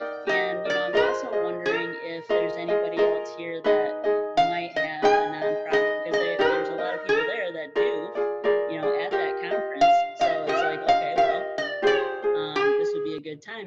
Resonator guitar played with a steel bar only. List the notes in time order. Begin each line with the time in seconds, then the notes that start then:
Already playing: G5
0.29 D#5
0.70 D5
0.97 C5
1.66 A#4
4.37 F5
4.76 D#5
5.05 G#5
5.53 G5
5.73 D#5
6.13 D5
6.41 C5
6.93 A#4
7.09 A#4
8.22 G#4
9.81 F5
10.21 D#5
10.49 G5
10.88 F5
11.18 D#5
11.58 D5
11.87 C5
12.56 G#4